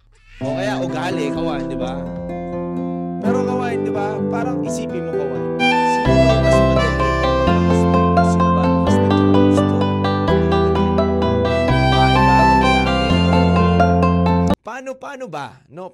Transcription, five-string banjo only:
6.05 E4
6.29 G4
6.53 C5
6.76 E5
7.00 C5
7.23 G4
7.47 F4
7.70 A4
7.94 C5
8.17 F5
8.40 C5
8.64 A4
8.87 D4
9.10 G4
9.34 B4
9.57 D5
9.81 B4
10.04 G4
10.28 E4
10.52 G4
10.75 B4
10.98 E5
11.22 B4
11.45 G4
11.68 E4
11.92 G4
12.15 C5
12.39 E5
12.63 C5
12.86 G4
13.10 F4
13.33 A4
13.56 C5
13.80 F5
14.03 C5
14.26 A4
14.50 D4

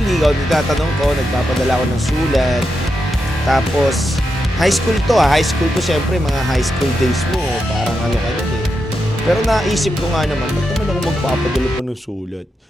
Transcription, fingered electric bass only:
0.00 C2
0.25 F1
0.77 G1
1.03 D1
1.56 F1
1.81 D1
2.08 C2
2.35 F1
2.87 G1
3.13 D1
3.66 F1
3.92 D1
4.18 C2
4.45 F1
4.97 G1
5.23 D1
5.75 F1
6.02 D1
6.28 C2
6.55 F1
6.82 F1
7.33 D1
7.60 D1
7.87 D1
8.12 D1
8.39 D1
8.65 D1
8.92 A1
9.18 A1
9.44 G1
9.97 G1
10.23 G1
10.50 G1
10.76 G1
11.03 D1
11.29 D2
11.55 C2

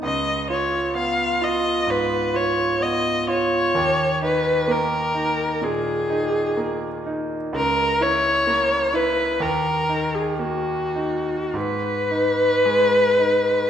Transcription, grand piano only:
0.03 C#2
0.50 F4
0.95 B3
1.42 F4
1.87 G#2
2.34 F4
2.81 B3
3.28 F4
3.75 D#2
4.22 D#4
4.68 A#3
5.14 D#4
5.62 A#2
6.10 D#4
6.57 A#3
7.06 D#4
7.53 C#2
8.01 E4
8.47 A#3
8.94 E4
9.40 D#2
9.89 D#4
10.39 A#3
10.95 D#4
11.54 G#2
12.11 D#4
12.65 G#3
13.19 D#4

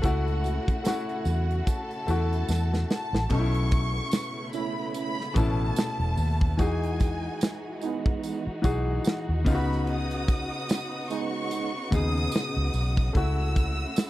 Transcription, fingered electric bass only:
0.04 C#2
0.68 muted fingered electric bass stroke
1.26 E2
2.08 E2
2.49 E2
3.13 A1
3.30 B1
5.36 A1
5.99 E1
6.17 D#2
6.59 E2
8.47 muted fingered electric bass stroke
8.64 B1
9.29 D#2
9.46 C#2
11.92 D#2
12.57 C#2
12.74 B1
13.15 C#2

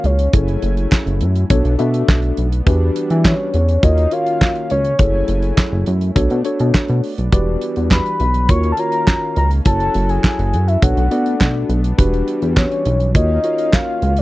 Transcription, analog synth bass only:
0.04 C#2
0.34 F#1
0.63 F#1
1.06 F#1
1.21 F#2
1.50 B1
1.65 B1
1.80 B2
2.09 B1
2.38 B1
2.67 E2
3.11 E3
3.54 E2
3.83 D#2
4.71 C#2
4.99 F#1
5.29 F#1
5.73 F#1
5.87 F#2
6.16 B1
6.31 B2
6.60 B2
6.90 B2
7.18 B1
7.33 E1
7.77 E2
8.20 B1
8.49 D#2
9.37 C#2
9.66 F#1
9.95 F#1
10.39 F#1
10.53 F#2
10.82 B1
10.97 B1
11.12 B2
11.41 B1
11.69 B1
11.99 E1
12.42 E2
12.86 B1
13.15 D#2
14.02 C#2

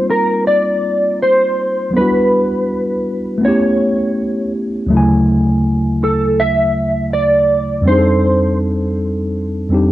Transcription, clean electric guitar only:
0.10 A#4
0.47 D5
1.22 C5
1.96 B4
3.45 C#5
6.04 A4
6.40 E5
7.14 D5
7.88 C5

